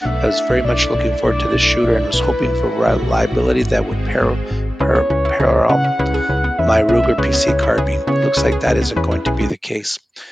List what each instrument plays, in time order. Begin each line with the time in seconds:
Already playing: string machine A3 D4
0.05 fm bass B1, string machine E4, soft synth lead E5
0.50 fm bass B1
0.65 fm bass B1, soft synth lead D5
0.94 fm bass B1
1.24 fm bass B1, soft synth lead D5
1.54 fm bass B1
1.83 fm bass B1
2.13 fm bass B1, soft synth lead B4
2.43 fm bass B1, string machine G3 F#4
2.88 fm bass B1
3.02 fm bass B1
3.32 fm bass B1
3.62 fm bass G#1, string machine G#3 C4
3.91 fm bass G#1
4.21 fm bass G#1
4.51 fm bass G#1
4.81 fm bass C#2, synth arpeggio sound G#3, synth pluck C#4 E4 G#4 B4, soft synth lead C#5
4.96 synth arpeggio sound B3
5.10 fm bass C#2, synth arpeggio sound C#4, synth pluck C#4 E4 G#4 B4
5.25 synth arpeggio sound E4
5.40 fm bass C#2, synth pluck C#4 E4 G#4 B4, synth arpeggio sound G#4
5.69 fm bass C#3, synth arpeggio sound B3, synth pluck C#4 E4 G#4 B4, soft synth lead F#5
5.85 synth arpeggio sound C#4
5.99 fm bass C#2, synth pluck C#4 E4 G#4 B4, synth arpeggio sound E4
6.14 synth arpeggio sound G#4
6.29 fm bass C#2, synth pluck C#4 E4 G#4 B4
6.44 synth arpeggio sound B3
6.58 fm bass E2, synth pluck C#4 E4 G#4 B4, soft synth lead E5
6.74 synth arpeggio sound E4
6.88 fm bass B1, synth pluck C#4 E4 G#4 B4, synth arpeggio sound G#4, soft synth lead E5
7.03 synth arpeggio sound G#3
7.18 fm bass C#2, synth arpeggio sound G#3, synth pluck C#4 E4 G#4 B4, soft synth lead C#5
7.33 synth arpeggio sound B3
7.48 fm bass C#2, synth arpeggio sound C#4, synth pluck C#4 E4 G#4 B4
7.63 synth arpeggio sound E4
7.78 fm bass C#2, synth pluck C#4 E4 G#4 B4, synth arpeggio sound G#4
8.07 fm bass C#3, synth arpeggio sound B3, synth pluck C#4 E4 G#4 B4, soft synth lead C#5
8.22 synth arpeggio sound C#4
8.37 fm bass C#2, synth pluck C#4 E4 G#4 B4, synth arpeggio sound E4
8.52 synth arpeggio sound G#4
8.67 fm bass C#2, synth pluck C#4 E4 G#4 B4
8.82 synth arpeggio sound B3
8.96 fm bass E2, synth pluck C#4 E4 G#4 B4
9.11 synth arpeggio sound E4
9.26 fm bass B1, synth pluck C#4 E4 G#4 B4, synth arpeggio sound G#4
9.41 synth arpeggio sound G#3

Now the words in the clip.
I was very much looking forward to this shooter and was hoping for reliability that would pair, pair, parallel my Ruger PC carbine. Looks like that isn't going to be the case.